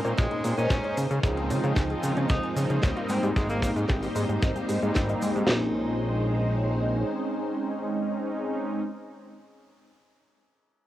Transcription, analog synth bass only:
0.05 0.14 A#2 loud
0.18 0.27 A#1 medium
0.32 0.42 A#2 soft
0.45 0.54 A#2 loud
0.58 0.67 A#2 medium
0.70 0.80 A#1 medium
0.98 1.07 C#3 medium
1.11 1.20 C#3 medium
1.23 1.52 C#2 loud
1.51 1.60 C#3 medium
1.64 1.73 C#3 loud
1.76 1.95 C#2 medium
2.03 2.13 C#3 loud
2.17 2.26 C#3 medium
2.30 2.39 C#2 medium
2.56 2.66 C#3 loud
2.70 2.79 C#3 medium
2.83 2.93 C#2 medium
3.09 3.19 G#2 loud
3.23 3.32 G#2 loud
3.36 3.64 G#1 medium
3.62 3.72 G#2 medium
3.76 3.85 G#2 loud
3.90 4.08 G#1 medium
4.16 4.25 G#2 loud
4.29 4.38 G#2 medium
4.43 4.52 G#1 loud
4.56 4.66 G#2 soft
4.69 4.78 G#2 loud
4.83 4.92 G#2 loud
4.96 5.14 G#1 loud
5.22 5.32 G#2 medium
5.36 5.45 G#2 loud
5.49 7.04 A#1 loud

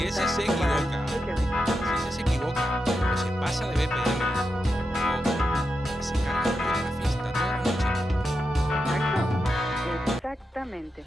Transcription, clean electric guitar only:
0.02 muted clean electric guitar stroke soft
0.18 0.37 E3 medium
0.18 0.37 B3 medium
0.18 0.37 E4 medium
0.18 0.38 G#4 medium
0.47 muted clean electric guitar stroke soft
0.62 0.82 E3 medium
0.62 0.82 B3 medium
0.62 0.82 E4 medium
0.62 0.82 G#4 medium
1.08 muted clean electric guitar stroke soft
1.22 muted clean electric guitar stroke soft
1.52 1.72 E3 medium
1.52 1.72 B3 medium
1.52 1.72 E4 medium
1.52 1.71 G#4 medium
1.82 2.02 E3 medium
1.82 2.02 B3 medium
1.82 2.01 E4 medium
1.82 2.01 G#4 medium
2.42 muted clean electric guitar stroke medium
2.56 2.76 F#3 medium
2.56 2.76 B3 medium
2.56 2.76 D#4 medium
2.56 2.76 F#4 medium
2.87 muted clean electric guitar stroke soft
3.02 3.21 F#3 medium
3.02 3.21 B3 medium
3.02 3.21 D#4 medium
3.02 3.21 F#4 medium
3.46 muted clean electric guitar stroke soft
3.61 muted clean electric guitar stroke medium
3.91 4.11 F#3 medium
3.91 4.11 B3 medium
3.91 4.10 D#4 medium
3.91 4.10 F#4 medium
4.20 4.40 F#3 medium
4.20 4.40 B3 medium
4.20 4.40 D#4 medium
4.20 4.40 F#4 medium
4.80 muted clean electric guitar stroke medium
4.94 5.14 E3 medium
4.94 5.15 B3 medium
4.94 5.15 E4 medium
4.94 5.15 G#4 medium
5.24 muted clean electric guitar stroke soft
5.39 5.60 E3 medium
5.39 5.60 B3 medium
5.39 5.60 E4 medium
5.39 5.59 G#4 medium
5.85 muted clean electric guitar stroke soft
6.00 muted clean electric guitar stroke medium
6.29 6.50 E3 medium
6.29 6.50 B3 medium
6.29 6.50 E4 medium
6.29 6.49 G#4 medium
6.59 6.80 E3 medium
6.59 6.80 B3 medium
6.59 6.80 E4 medium
6.59 6.79 G#4 medium
7.20 muted clean electric guitar stroke soft
7.34 7.54 F#3 medium
7.34 7.55 B3 medium
7.34 7.55 D#4 medium
7.34 7.55 F#4 medium
7.65 muted clean electric guitar stroke soft
7.79 8.00 F#3 medium
7.79 8.00 B3 medium
7.79 8.00 D#4 medium
7.79 8.00 F#4 medium
8.25 muted clean electric guitar stroke soft
8.40 muted clean electric guitar stroke soft
8.70 8.91 F#3 medium
8.70 8.91 A3 medium
8.70 8.90 D4 medium
8.70 8.90 F#4 medium
9.00 9.21 F#3 medium
9.00 9.21 A3 medium
9.00 9.20 D4 medium
9.00 9.20 F#4 medium
9.45 10.19 B3 medium
9.45 10.19 D#4 medium
9.45 10.19 F#4 medium
9.45 10.19 C#5 medium

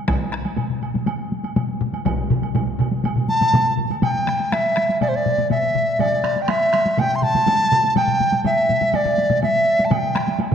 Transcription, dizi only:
3.29 3.75 A5 loud
4.03 4.54 G5 medium
4.53 5.01 E5 medium
5.01 5.10 D5 medium
5.09 5.17 C5 medium
5.16 5.50 D5 medium
5.51 6.02 E5 medium
6.00 6.43 D5 medium
6.42 6.51 G5 medium
6.50 7.01 E5 medium
6.99 7.17 G5 medium
7.16 7.24 C6 medium
7.23 7.96 A5 loud
7.97 8.42 G5 medium
8.46 8.97 E5 medium
8.95 9.43 D5 medium
9.43 9.86 E5 medium
9.85 9.94 A5 medium
9.92 10.39 G5 medium

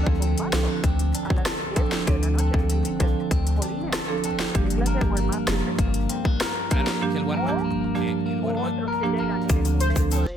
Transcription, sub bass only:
0.07 0.35 D2 loud
0.53 0.67 C2 medium
0.84 1.12 D2 loud
2.08 2.50 D2 loud
2.54 2.82 D2 loud
3.00 3.14 C2 medium
3.31 3.59 D2 loud
4.55 4.97 G1 loud
5.01 5.29 G1 loud
5.48 5.62 F1 loud
5.79 6.07 G1 medium
9.50 9.92 D2 loud
9.96 10.24 D2 loud

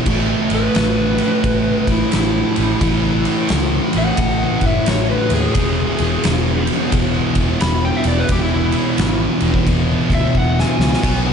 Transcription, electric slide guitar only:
0.55 1.87 B4 loud
1.92 2.13 E4 medium
2.15 3.48 E4 loud
3.98 4.64 F#5 loud
4.66 4.88 E5 loud
4.89 5.10 C#5 medium
5.11 5.33 B4 medium
5.33 6.66 G#4 loud
7.61 7.84 B5 loud
7.85 8.05 G5 medium
7.96 8.03 E5 loud
8.08 8.22 D5 medium
8.20 8.29 B4 loud
8.32 8.43 G4 medium
8.44 8.52 E4 loud
8.54 9.20 E4 loud
10.15 10.36 E5 medium
10.38 10.59 F#5 loud
10.60 11.32 G#5 loud

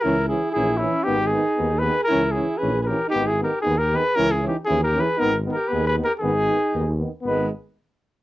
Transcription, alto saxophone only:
0.03 0.28 E4 medium
0.28 0.53 E4 medium
0.54 0.82 E4 loud
0.80 1.07 C#4 medium
1.06 1.34 D#4 medium
1.34 1.83 D#4 medium
1.82 2.07 G#4 medium
2.08 2.33 E4 loud
2.33 2.59 E4 medium
2.57 2.80 G#4 loud
2.81 3.07 G4 medium
2.81 2.84 G#4 medium
3.08 3.31 D#4 medium
3.29 3.42 E4 medium
3.42 3.61 G4 medium
3.62 3.81 D#4 medium
3.79 3.99 G4 medium
3.98 4.17 G#4 medium
4.16 4.32 E4 loud
4.32 4.49 E4 medium
4.49 4.58 D#4 medium
4.66 4.83 E4 loud
4.83 5.04 G4 medium
5.02 5.19 G#4 medium
5.17 5.36 D#4 medium
5.55 5.74 G4 medium
5.73 5.88 G#4 medium
5.88 5.96 G#4 medium
6.05 6.13 G4 medium
6.24 6.97 D#4 medium
7.27 7.50 G#3 medium

